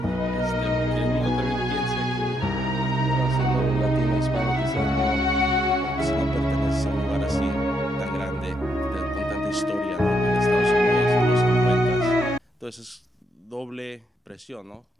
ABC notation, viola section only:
X:1
M:6/8
L:1/8
Q:3/8=49
K:B
V:1 name="Viola section"
B A G F3 | D6 | C6 | A3 c d E |
d6 |]